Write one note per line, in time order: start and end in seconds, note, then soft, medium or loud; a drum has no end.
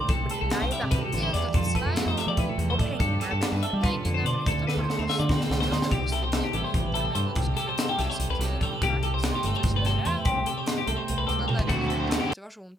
0.00 0.50 A3 medium
0.00 1.57 C4 medium
0.00 0.30 C5 medium
0.08 0.25 C2 medium
0.08 0.91 C3 medium
0.08 0.31 A4 medium
0.08 kick loud
0.08 closed hi-hat medium
0.30 1.75 A4 medium
0.30 0.41 B4 medium
0.30 closed hi-hat medium
0.41 0.50 C2 medium
0.41 0.62 A4 medium
0.50 1.94 G3 medium
0.50 snare loud
0.50 closed hi-hat medium
0.61 0.70 C2 medium
0.61 0.72 C5 medium
0.71 0.81 E4 medium
0.71 0.81 E5 medium
0.71 closed hi-hat medium
0.81 0.99 C3 medium
0.81 1.55 G4 soft
0.81 0.92 D5 medium
0.91 1.13 C3 medium
0.91 1.01 B4 medium
0.91 kick loud
0.91 snare soft
0.91 closed hi-hat medium
1.01 1.23 A4 medium
1.13 1.30 A1 medium
1.13 1.34 D3 medium
1.13 snare soft
1.13 closed hi-hat medium
1.23 1.33 C5 medium
1.33 1.43 E2 medium
1.33 1.54 E3 medium
1.33 1.55 D5 medium
1.33 snare soft
1.33 closed hi-hat medium
1.54 1.71 F2 medium
1.54 3.02 F3 medium
1.54 1.76 A4 medium
1.54 kick loud
1.54 closed hi-hat medium
1.75 2.78 A4 medium
1.75 1.86 B4 medium
1.75 kick medium
1.75 closed hi-hat medium
1.86 1.94 F2 medium
1.86 2.07 A4 medium
1.95 2.99 A3 medium
1.95 snare loud
1.95 closed hi-hat medium
2.05 2.14 F2 medium
2.05 2.18 C5 medium
2.17 2.98 G4 medium
2.17 2.28 E5 medium
2.17 snare soft
2.17 closed hi-hat medium
2.27 2.44 F3 medium
2.27 2.39 D5 medium
2.37 2.98 E4 medium
2.37 2.49 B4 medium
2.37 kick loud
2.37 closed hi-hat medium
2.49 2.70 A4 medium
2.58 2.75 E2 medium
2.58 2.98 C3 medium
2.58 closed hi-hat medium
2.70 2.80 C5 medium
2.78 2.88 A2 medium
2.78 3.22 A4 medium
2.78 3.01 D5 medium
2.78 kick medium
2.78 closed hi-hat medium
2.99 3.17 G2 loud
2.99 4.46 G3 medium
2.99 3.20 A4 medium
2.99 kick loud
2.99 closed hi-hat medium
3.20 3.64 A4 medium
3.20 3.31 B4 medium
3.20 snare soft
3.20 closed hi-hat medium
3.31 3.40 G2 medium
3.31 3.52 A4 medium
3.42 4.44 D4 medium
3.42 snare loud
3.42 closed hi-hat medium
3.52 3.60 G2 medium
3.52 3.63 B4 medium
3.63 4.26 A4 medium
3.63 3.74 E5 medium
3.63 closed hi-hat medium
3.73 3.90 G3 medium
3.73 3.84 D5 medium
3.83 4.45 F4 medium
3.83 3.94 B4 medium
3.83 kick loud
3.83 closed hi-hat medium
3.94 4.14 A4 medium
4.05 4.21 F2 medium
4.05 4.46 D3 medium
4.05 closed hi-hat medium
4.14 4.25 C5 medium
4.24 4.33 B2 medium
4.24 4.44 C5 medium
4.24 4.47 D5 medium
4.24 closed hi-hat medium
4.46 4.62 D2 medium
4.46 5.92 D3 medium
4.46 4.67 A4 medium
4.46 kick loud
4.46 closed hi-hat medium
4.67 4.79 A4 medium
4.67 4.78 B4 medium
4.67 snare medium
4.76 4.85 D2 medium
4.76 4.99 A4 medium
4.76 5.70 C5 soft
4.89 5.90 A3 medium
4.89 snare medium
4.99 5.07 D2 medium
4.99 5.09 C5 medium
5.09 5.89 F4 medium
5.09 5.19 E5 medium
5.09 snare medium
5.19 5.36 D3 medium
5.19 5.31 D5 medium
5.29 6.55 C4 medium
5.29 5.40 B4 medium
5.29 kick loud
5.29 snare medium
5.40 5.60 A4 medium
5.40 snare medium
5.50 5.66 C2 medium
5.50 5.90 A2 medium
5.50 snare medium
5.61 5.71 C5 medium
5.61 snare medium
5.70 5.79 D2 medium
5.70 5.89 C5 medium
5.70 5.92 D5 medium
5.70 snare medium
5.82 snare medium
5.90 6.41 C2 medium
5.90 6.95 C3 medium
5.90 6.13 G4 medium
5.90 kick loud
5.90 closed hi-hat medium
6.12 6.23 E4 medium
6.12 6.23 A4 medium
6.12 snare soft
6.12 closed hi-hat medium
6.23 6.94 G4 soft
6.23 6.44 C5 medium
6.32 7.15 A4 medium
6.32 snare loud
6.32 closed hi-hat medium
6.44 6.54 G4 medium
6.53 6.62 A1 medium
6.53 7.98 G3 medium
6.53 6.94 E4 medium
6.53 6.64 A4 medium
6.53 closed hi-hat medium
6.64 6.84 C5 medium
6.74 7.07 A1 medium
6.74 kick loud
6.74 closed hi-hat medium
6.84 6.94 B4 medium
6.94 7.35 C3 medium
6.94 7.05 E4 medium
6.94 7.14 A4 medium
6.94 closed hi-hat medium
7.05 7.36 G4 soft
7.15 7.24 G2 medium
7.15 7.78 A4 medium
7.15 7.26 C5 medium
7.15 closed hi-hat medium
7.26 7.37 B4 medium
7.36 7.53 C2 medium
7.36 8.40 C3 medium
7.36 7.56 G4 medium
7.36 kick loud
7.36 closed hi-hat medium
7.57 8.41 G4 medium
7.57 7.67 A4 medium
7.57 closed hi-hat medium
7.69 7.89 C5 medium
7.78 8.62 A4 medium
7.78 snare loud
7.78 closed hi-hat medium
7.89 7.99 G4 medium
7.98 8.07 C2 medium
7.98 9.44 G3 medium
7.98 9.44 E4 medium
7.98 8.10 A4 medium
7.98 snare soft
7.98 closed hi-hat medium
8.10 8.30 C5 medium
8.19 8.28 C2 medium
8.19 closed hi-hat medium
8.30 8.38 C2 medium
8.30 8.41 B4 medium
8.39 8.56 C2 medium
8.39 8.81 C3 medium
8.39 9.04 G4 medium
8.39 8.63 A4 medium
8.39 snare soft
8.39 closed hi-hat medium
8.61 9.24 A4 medium
8.61 8.73 C5 medium
8.61 kick medium
8.61 closed hi-hat medium
8.73 8.82 B4 medium
8.81 9.31 C2 medium
8.81 9.84 C3 medium
8.81 9.03 G4 medium
8.81 kick loud
8.81 closed hi-hat medium
9.03 9.84 G4 medium
9.03 9.13 A4 medium
9.03 closed hi-hat medium
9.14 9.34 C5 medium
9.23 10.06 C5 medium
9.23 snare loud
9.23 closed hi-hat medium
9.35 9.46 G4 medium
9.43 9.52 G1 medium
9.43 10.51 A3 medium
9.43 10.87 C4 soft
9.43 9.56 A4 medium
9.43 closed hi-hat medium
9.56 9.76 C5 medium
9.63 9.96 G1 loud
9.63 kick loud
9.63 closed hi-hat medium
9.76 9.86 B4 medium
9.85 10.24 C3 medium
9.85 10.24 G4 soft
9.85 10.06 A4 medium
9.85 snare soft
9.85 closed hi-hat medium
10.05 10.14 E2 medium
10.05 10.17 C5 medium
10.05 10.66 C5 medium
10.05 closed hi-hat medium
10.17 10.27 B4 medium
10.25 10.42 C2 medium
10.25 11.26 C3 medium
10.25 10.46 G4 medium
10.25 kick loud
10.25 closed hi-hat medium
10.46 11.27 G4 medium
10.46 10.58 A4 medium
10.46 closed hi-hat medium
10.58 10.78 C5 medium
10.66 11.48 C5 medium
10.66 snare loud
10.66 closed hi-hat medium
10.78 10.88 G4 medium
10.87 10.96 C2 medium
10.87 12.30 A3 medium
10.87 12.30 C4 medium
10.87 10.97 A4 medium
10.87 closed hi-hat medium
10.97 11.17 C5 medium
11.08 11.17 C2 medium
11.08 closed hi-hat medium
11.18 11.26 C2 medium
11.18 11.26 B4 medium
11.27 11.45 C#2 medium
11.27 11.67 C3 medium
11.27 11.67 G4 medium
11.27 11.48 A4 medium
11.27 closed hi-hat medium
11.39 high tom medium
11.48 11.58 A4 medium
11.48 11.60 C5 medium
11.48 mid tom medium
11.58 11.70 B4 medium
11.58 11.69 C5 soft
11.58 kick loud
11.67 12.18 D2 medium
11.67 12.34 D3 medium
11.67 12.08 D3 medium
11.67 12.09 A3 medium
11.67 12.10 C4 loud
11.67 11.90 F#4 medium
11.67 12.11 F#4 loud
11.67 kick medium
11.67 closed hi-hat medium
11.88 12.34 F#4 medium
11.88 11.99 A4 medium
11.88 closed hi-hat medium
12.00 12.21 C5 medium
12.08 12.34 D3 medium
12.08 12.32 A3 medium
12.08 12.31 C4 medium
12.08 12.28 F#4 medium
12.08 12.21 A4 medium
12.08 snare loud
12.08 closed hi-hat loud
12.20 12.31 G4 medium
12.20 12.34 C5 soft
12.30 12.34 A3 medium
12.30 12.34 F#4 medium
12.30 12.34 A4 medium